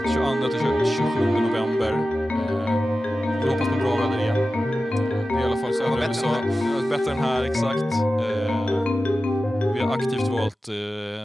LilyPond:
<<
  \new Staff \with { instrumentName = "Soft synth lead" } { \time 7/4 \key aes \major \tempo 4 = 160 g'8 aes'8 bes'8 aes'8 g'4 f'4 g'2 des''4 | c''2 bes'8 bes'8 aes'8 g'8 c''4 bes'4 bes'4 | g'4 bes'4 g'4 f'4 g'2 des''4 | c''2 bes'4 aes'8 g'8 c''8 aes'8 bes'8 g'4 bes'8 | }
  \new Staff \with { instrumentName = "Marimba" } { \time 7/4 \key aes \major bes4 g'8 bes8 g'8 bes8 g'8 bes4 g'8 bes8 g'8 bes8 g'8 | bes4 aes'8 bes8 g'8 c'8 g'8 c'4 g'8 bes8 aes'8 c'8 aes'8 | bes4 g'8 bes8 g'8 bes8 g'8 bes4 g'8 bes8 g'8 bes8 g'8 | bes4 aes'8 bes8 g'8 c'8 g'8 c'4 g'8 bes8 aes'8 c'8 aes'8 | }
  \new Staff \with { instrumentName = "Viola" } { \time 7/4 \key aes \major ees'1.~ ees'8 r8 | ees'1.~ ees'4 | r1. r4 | r1. r4 | }
  \new Staff \with { instrumentName = "Woodwind section" } { \time 7/4 \key aes \major <ees des' g'>1.~ <ees des' g'>4 | <c bes g'>1.~ <c bes g'>4 | <ees des' g'>1.~ <ees des' g'>4 | r1. r4 | }
  \new Staff \with { instrumentName = "Bass clarinet" } { \clef bass \time 7/4 \key aes \major ees,8 r4 ees16 ees,16 bes,16 r16 ees16 r16 g,8 r4 r16 ees,16 ees16 r16 ees,8 f,8 g,8 | aes,8 aes,16 r16 g,2. aes,16 aes,8 r16 g,16 c8 r16 aes,16 r16 aes,16 r16 | ees,8 r4 ees16 ees,16 bes,16 r16 ees16 r16 g,8 r4 r16 ees,16 ees16 r16 ees,8 bes,16 r16 ees8 | aes,8 aes,16 r16 g,2. aes,16 aes,8 r16 g,16 c8 r16 aes,16 r16 aes,16 r16 | }
>>